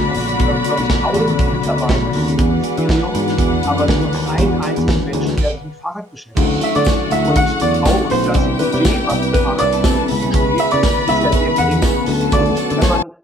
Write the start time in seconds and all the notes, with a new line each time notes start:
Already playing: D2 C#3 D3 B3 C#4 F#4 G#4 A4 D5 B5
0.02 muted clean electric guitar stroke
0.14 A#1, open hi-hat
0.26 A3 D4 F#4 C#5, closed hi-hat
0.37 B1 C#3 D3 A3 B3 D4 F#4 A4 C#5, kick, closed hi-hat
0.52 muted clean electric guitar stroke
0.62 A3 D4 F#4 C#5, closed hi-hat
0.76 B1 A3 D4 F#4 C#5, closed hi-hat
0.89 muted clean electric guitar stroke, kick, snare
1.03 muted clean electric guitar stroke
1.13 A1 D3 A3 B3 C#4 D4 F#4 A4 C#5, closed hi-hat
1.27 C#3 D3 B3 A4, muted clean electric guitar stroke, closed hi-hat
1.38 B1 A3 D4 F#4 C#5, kick, closed hi-hat
1.53 muted clean electric guitar stroke
1.63 D2, muted clean electric guitar stroke, closed hi-hat
1.77 A3 D4 F#4 C#5, closed hi-hat
1.89 B1 A3 D4 F#4 C#5, kick, snare
2.02 muted clean electric guitar stroke
2.13 D#2, muted clean electric guitar stroke, open hi-hat
2.26 A3 D4 F#4 C#5, closed hi-hat
2.37 E2 E3 G#3 B3 D4 F#4 G#4 B4 D5 F#5, kick, closed hi-hat
2.51 muted clean electric guitar stroke
2.63 B3 F#4 G#4 D5, closed hi-hat
2.77 E3 B3 F#4 G#4 D5, closed hi-hat
2.88 muted clean electric guitar stroke, kick, snare
3.03 muted clean electric guitar stroke
3.13 G#2 E3 G#3 B3 D4 F#4 G#4 D5, closed hi-hat
3.27 E3 G#3 D4 E4, muted clean electric guitar stroke, snare, closed hi-hat
3.37 E2 B3 F#4 G#4 D5, kick, closed hi-hat
3.51 muted clean electric guitar stroke
3.63 F#2, muted clean electric guitar stroke, closed hi-hat
3.77 B3 F#4 G#4 D5, closed hi-hat
3.88 D2 B3 F#4 G#4 D5, kick, snare
4.02 muted clean electric guitar stroke, closed hi-hat
4.13 D#2, muted clean electric guitar stroke, open hi-hat
4.26 B3 F#4 G#4 D5, closed hi-hat
4.37 E2 E3 G#3 B3 D4 F#4 G#4 D5, kick, closed hi-hat
4.51 muted clean electric guitar stroke
4.61 B3 F#4 G#4 D5, closed hi-hat
4.75 E2 B3 F#4 G#4 D5, closed hi-hat
4.87 muted clean electric guitar stroke, kick, snare
5.01 muted clean electric guitar stroke
5.12 D2 E3 G#3 B3 D4 E4 F#4 G#4 D5, closed hi-hat
5.25 E3 G#3 D4 F#4, muted clean electric guitar stroke, snare, closed hi-hat
5.38 kick, crash
6.35 D2 D3 F#3 A3 C#4 D4 E4 F#4 A4 C#5 F#5, kick, crash, tambourine
6.49 muted clean electric guitar stroke
6.60 A3 E4 F#4 C#5 E5, closed hi-hat, tambourine
6.73 D3 F#3 A3 D4 E4 F#4 A4 C#5 D5, closed hi-hat
6.84 muted clean electric guitar stroke, kick, snare, tambourine
7.10 D2 A3 E4 F#4 C#5 E5, closed hi-hat, tambourine
7.23 F#3 C#4 D4 E4 G#4, muted clean electric guitar stroke, closed hi-hat
7.34 A3 E4 F#4 C#5 F#5, kick, closed hi-hat, tambourine
7.47 F#3 C#4 D4 E4 A4, muted clean electric guitar stroke, closed hi-hat
7.58 D5, muted clean electric guitar stroke, closed hi-hat, tambourine
7.62 E2
7.72 A3 E4 F#4 C#5, closed hi-hat
7.83 A3 E4 F#4 C#5, kick, snare, tambourine
7.97 F#3 C#4 D4 E4 A4, muted clean electric guitar stroke
8.08 B1 C5, muted clean electric guitar stroke, open hi-hat, tambourine
8.22 A3 E4 F#4 C#5, closed hi-hat
8.34 C2 C3 G3 B3 C4 D4 E4 G4 B4 D5 G5, kick, closed hi-hat
8.48 muted clean electric guitar stroke
8.59 B3 E4 G4 B4 D5, closed hi-hat, tambourine
8.72 C3 G3 B3 C4 D4 D#4 E4 G4 B4 D5, closed hi-hat
8.80 E4
8.84 muted clean electric guitar stroke, kick, snare, tambourine
8.98 muted clean electric guitar stroke
9.09 C2 B3 E4 G4 D5, closed hi-hat, tambourine
9.22 G3 C4 D4 E4 B4, muted clean electric guitar stroke, closed hi-hat
9.33 B3 E4 G4 B4 D5, kick, closed hi-hat, tambourine
9.47 G3 C4 D4 E4 A#4, muted clean electric guitar stroke
9.55 B4, closed hi-hat
9.59 C2 A4 D5 A5, muted clean electric guitar stroke, tambourine
9.72 B3 E4 G4 D5, closed hi-hat
9.83 C3 B3 E4 G4 D5, kick, snare, tambourine
9.97 G3 C4 D4 E4 B4, muted clean electric guitar stroke
10.08 C#2 C#3 G#3 B3 C#4 E4 B4 B5, muted clean electric guitar stroke, open hi-hat, tambourine
10.21 C2 B3 E4 G#4 C#5, closed hi-hat
10.33 C#2 B3 E4 G#4 C#5, kick, closed hi-hat
10.47 muted clean electric guitar stroke
10.58 B3 E4 G#4 C#5 E5, closed hi-hat, tambourine
10.71 C#3 G#3 B3 E4 G#4 B4 C#5 D5, closed hi-hat
10.83 muted clean electric guitar stroke, kick, snare, tambourine
10.97 muted clean electric guitar stroke
11.08 C#2 B3 E4 G#4 C#5 E5, closed hi-hat, tambourine
11.21 G#3 B3 C#4 E4 B4, muted clean electric guitar stroke, closed hi-hat
11.32 B3 E4 G#4 C#5, kick, closed hi-hat, tambourine
11.46 G#3 B3 C#4 E4 B4, muted clean electric guitar stroke
11.56 E2 F#5, muted clean electric guitar stroke, closed hi-hat, tambourine
11.71 B3 E4 G#4 C#5, closed hi-hat
11.82 B3 E4 G#4 C#5, kick, snare, tambourine
11.95 G#3 B3 C#4 E4 B4, muted clean electric guitar stroke
12.06 D2 D3 F#3 A3 B3 C#4 D4 F#4 A4 A5, muted clean electric guitar stroke, open hi-hat, tambourine
12.21 A3 D4 F#4 C#5, closed hi-hat
12.30 D2 A3 D4 F#4 C#5 D5, kick, closed hi-hat, tambourine
12.46 muted clean electric guitar stroke, closed hi-hat
12.56 A3 D4 F#4 C#5, closed hi-hat, tambourine
12.69 D3 F#3 A3 B3 C#4 D4 F#4 A4 C#5, closed hi-hat
12.81 C#5, muted clean electric guitar stroke, kick, snare, tambourine
12.95 muted clean electric guitar stroke